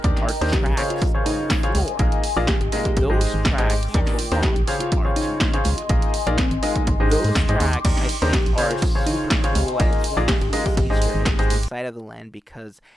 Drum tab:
CC |----------------|----------------|----------------|----------------|
RD |----------------|----------------|----------------|----------------|
HH |xxooxxoxx-o-xxox|xxo-xxoxx-o-xxox|xxooxxoxx-o-xxox|xxoxxxoxx-ooxxox|
SD |-o--o-------o---|----o-------o---|-o--o-------o---|----o-------o---|
BD |o---o---o---o---|o---o--oo---o---|o---o---o---o---|o---o--oo---o---|

CC |x---------------|----------------|
RD |x---x---x---x---|x---x---x---x---|
HH |xxooxxoxx-o-xxox|xxo-xxoxx-o-xxox|
SD |-o--o-------o---|----o-------o---|
BD |o---o---o---o---|o---o--oo---o---|